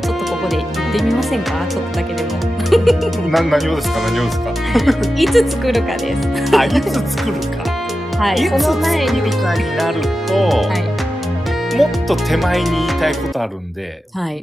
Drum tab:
CC |----------------|----------------|x---------------|----------------|
HH |x-x-x-x-xxx-x-x-|x-xxx-x-xxx-x-x-|x-x-x-x-xxx-x-x-|x-x-x-x-xxx-x-x-|
CP |------------x---|------------x---|------------x---|------------x---|
T2 |-------o--------|-------o--o-----|-------o--------|-------o--o-----|
BD |o---o---o---o---|o---o---o---o---|o---o---o---o---|o---o---o---o---|

CC |----------------|----------------|----------------|
HH |x-x-x-x-xxx-x-x-|x-x-x-x-xxx-x-x-|x-x-x-x-xxx-x-x-|
CP |------------x---|------------x---|------------x---|
T2 |-------o--------|-------o--o-----|-------o--------|
BD |o---o---o---o---|o---o---o---o---|o---o---o---o---|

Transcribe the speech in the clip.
ちょっとここで言ってみませんか？ちょっとだけでも。な、何をですか？何をですか？いつ作るかです。あ、いつ作るか。はいい。つその前に。作るかになると、はい。もっと手前に言いたいことあるんで、はい。